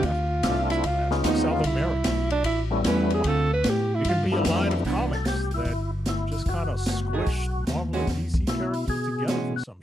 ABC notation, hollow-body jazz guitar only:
X:1
M:4/4
L:1/8
Q:"Swing" 1/4=149
K:C
V:1 name="Hollow-body jazz guitar"
z6 [F,_C_E] z | z6 [G,^CE] z | [D,A,CF] z6 z | [E,B,D] z6 z |
z3 [A,_E_A] z3 [=E,^G,^C^F] | z6 [E,^G,^C^F] z |]